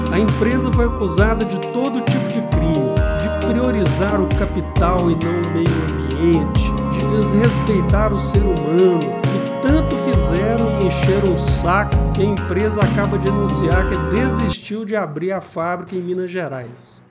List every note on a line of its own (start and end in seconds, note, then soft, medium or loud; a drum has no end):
0.00 1.11 D#2 loud
0.00 0.45 D#3 medium
0.00 0.46 G3 medium
0.00 0.46 A#3 medium
0.00 1.19 C4 loud
0.00 0.46 D4 medium
0.00 0.46 G4 medium
0.00 6.51 G4 medium
0.00 14.54 A#5 medium
0.00 2.94 D6 medium
0.06 closed hi-hat soft
0.28 snare loud
0.28 closed hi-hat loud
0.50 0.74 D#3 medium
0.50 0.74 G3 medium
0.50 0.74 A#3 medium
0.50 0.74 D4 medium
0.50 0.74 G4 loud
0.50 closed hi-hat soft
0.73 kick loud
0.73 closed hi-hat medium
1.17 2.02 D#3 medium
1.17 2.02 G3 medium
1.17 2.09 A#3 loud
1.17 2.02 A#3 medium
1.17 2.02 D4 medium
1.17 2.03 G4 medium
1.17 kick loud
1.17 closed hi-hat loud
1.41 closed hi-hat soft
1.63 closed hi-hat medium
1.85 closed hi-hat soft
2.07 2.69 D#3 medium
2.07 2.69 G3 medium
2.07 2.70 A#3 medium
2.07 2.52 D4 loud
2.07 2.70 D4 medium
2.07 2.70 F4 medium
2.07 snare loud
2.07 closed hi-hat medium
2.30 closed hi-hat soft
2.52 2.70 A#1 medium
2.52 5.17 D#4 loud
2.52 kick medium
2.52 closed hi-hat soft
2.75 3.36 D#3 medium
2.75 3.37 G3 medium
2.75 3.37 A#3 medium
2.75 3.37 G4 loud
2.75 3.37 D5 medium
2.75 closed hi-hat soft
2.97 4.69 D#2 loud
2.97 6.52 C6 medium
2.97 kick loud
2.97 closed hi-hat loud
3.20 closed hi-hat soft
3.42 4.04 D#3 medium
3.42 4.04 G3 medium
3.42 4.04 A#3 medium
3.42 4.04 G4 medium
3.42 4.04 D5 medium
3.42 closed hi-hat medium
3.64 closed hi-hat soft
3.86 snare loud
3.86 closed hi-hat loud
4.09 4.32 D#3 medium
4.09 4.32 G3 medium
4.09 4.32 A#3 medium
4.09 4.32 D4 medium
4.09 4.33 G4 loud
4.09 closed hi-hat soft
4.31 kick medium
4.31 snare medium
4.31 closed hi-hat medium
4.76 5.12 A#1 medium
4.76 5.60 D#3 medium
4.76 5.61 G3 medium
4.76 5.61 A#3 medium
4.76 5.61 G4 medium
4.76 5.61 D5 medium
4.76 kick loud
4.76 closed hi-hat medium
4.99 closed hi-hat soft
5.21 5.57 G2 medium
5.21 closed hi-hat medium
5.43 closed hi-hat soft
5.66 6.49 D#2 medium
5.66 6.28 D#3 medium
5.66 6.28 G3 medium
5.66 6.28 A#3 medium
5.66 6.28 D4 medium
5.66 6.28 F4 medium
5.66 snare loud
5.66 closed hi-hat loud
5.88 closed hi-hat soft
6.10 8.31 C4 loud
6.10 closed hi-hat soft
6.33 6.95 C#3 medium
6.33 6.95 F3 medium
6.33 6.95 G#3 medium
6.33 6.95 A#3 medium
6.33 6.95 G#4 loud
6.33 closed hi-hat soft
6.55 8.27 C#2 loud
6.55 13.68 G#4 medium
6.55 13.68 F5 medium
6.55 10.10 C#6 medium
6.55 kick loud
6.55 closed hi-hat medium
6.78 closed hi-hat soft
7.00 7.63 C#3 medium
7.00 7.62 F3 medium
7.00 7.62 G#3 medium
7.00 7.62 A#3 medium
7.00 7.63 G#4 medium
7.00 closed hi-hat medium
7.22 closed hi-hat soft
7.44 snare loud
7.44 closed hi-hat loud
7.67 7.90 F3 medium
7.67 7.90 G#3 medium
7.67 7.91 A#3 medium
7.67 7.91 C#4 medium
7.67 7.91 G#4 loud
7.67 closed hi-hat soft
7.89 kick loud
7.89 closed hi-hat medium
8.34 9.19 F3 medium
8.34 9.19 G#3 medium
8.34 9.20 A#3 loud
8.34 9.19 A#3 medium
8.34 9.19 C#4 medium
8.34 9.19 G#4 loud
8.34 kick loud
8.34 closed hi-hat loud
8.57 closed hi-hat soft
8.79 closed hi-hat medium
9.02 closed hi-hat soft
9.24 9.86 F3 medium
9.24 9.86 G#3 medium
9.24 9.86 A#3 medium
9.24 9.66 C#4 loud
9.24 9.86 C#4 medium
9.24 9.87 F4 medium
9.24 snare loud
9.24 closed hi-hat medium
9.46 closed hi-hat soft
9.69 9.87 G#1 medium
9.69 12.34 C#4 loud
9.69 kick medium
9.69 closed hi-hat soft
9.91 10.53 F3 loud
9.91 10.53 G#3 medium
9.91 10.53 A#3 medium
9.91 10.53 C#4 medium
9.91 10.54 G#4 loud
9.91 closed hi-hat soft
10.13 11.86 C#2 loud
10.13 13.68 D#6 medium
10.13 kick loud
10.13 closed hi-hat medium
10.36 closed hi-hat soft
10.58 11.20 F3 medium
10.58 11.20 G#3 medium
10.58 11.20 A#3 medium
10.58 11.21 C#4 medium
10.58 11.21 G#4 medium
10.58 closed hi-hat medium
10.81 closed hi-hat soft
11.03 snare loud
11.03 closed hi-hat medium
11.25 11.48 F3 medium
11.25 11.49 G#3 medium
11.25 11.49 A#3 medium
11.25 11.49 C#4 medium
11.25 11.49 G#4 loud
11.25 closed hi-hat soft
11.48 kick medium
11.48 snare medium
11.48 closed hi-hat medium
11.92 12.29 G#1 medium
11.92 12.77 F3 medium
11.92 12.77 G#3 medium
11.92 12.77 A#3 medium
11.92 12.77 C#4 medium
11.92 12.77 G#4 loud
11.92 kick loud
11.92 closed hi-hat loud
12.15 closed hi-hat soft
12.37 12.73 F2 medium
12.37 closed hi-hat medium
12.60 closed hi-hat soft
12.82 13.65 C#2 medium
12.82 13.44 F3 medium
12.82 13.44 G#3 medium
12.82 13.44 A#3 medium
12.82 13.44 C#4 medium
12.82 13.45 F4 medium
12.82 snare loud
12.82 closed hi-hat medium
13.05 closed hi-hat soft
13.27 14.54 C4 loud
13.27 closed hi-hat soft
13.49 14.11 D#3 medium
13.49 14.11 G3 medium
13.49 14.12 A#3 medium
13.49 14.12 D4 medium
13.49 14.12 G4 loud
13.49 closed hi-hat soft
13.71 14.54 D#2 loud
13.71 14.54 G4 medium
13.71 14.54 D6 medium
13.71 kick loud
13.71 closed hi-hat medium
13.94 closed hi-hat soft
14.16 14.54 D#3 medium
14.16 14.54 G3 medium
14.16 14.54 A#3 medium
14.16 14.54 D4 medium
14.16 14.54 G4 medium
14.16 closed hi-hat medium
14.39 closed hi-hat soft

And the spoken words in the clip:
A empresa foi acusada de todo tipo de crime, de priorizar o capital e não o meio ambiente, de desrespeitar o ser humano e tanto fizeram e encheram um saco que a empresa acaba de anunciar que desistiu de abrir a fábrica em Minas Gerais.